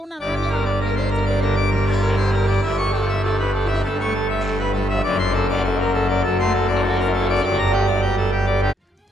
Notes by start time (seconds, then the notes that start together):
0.20 G1 G2 D5
0.35 D6
0.50 A#4
0.66 D5
0.81 A#4
0.96 C5
1.11 A#4
1.26 D5
1.42 D3 A#4
1.56 D6
1.71 A#4
1.87 D5
2.01 A#4
2.17 C5
2.33 A#4
2.47 D5
2.63 G1 G2 E5
2.78 C#6
2.93 A4
3.09 E5
3.24 A4
3.40 B4
3.55 A4
3.68 E5
3.84 G1 G2 A4
4.01 A3 C#6
4.14 A4
4.30 E5
4.44 A4
4.59 B4
4.74 A4
4.89 E5
5.03 F#1 F#2 D5
5.19 C6
5.34 A4
5.49 D5
5.64 A4
5.80 A#4
5.94 A4
6.09 D5
6.24 F#1 F#2 A4
6.39 A3 C6
6.54 A4
6.68 D5
6.84 A4
7.00 A#4
7.14 A4
7.30 D5
7.44 G1 G2 D5
7.58 A#5
7.72 G4
7.87 D5
8.01 G4
8.17 A4
8.32 G4
8.46 D5
8.62 D3 G4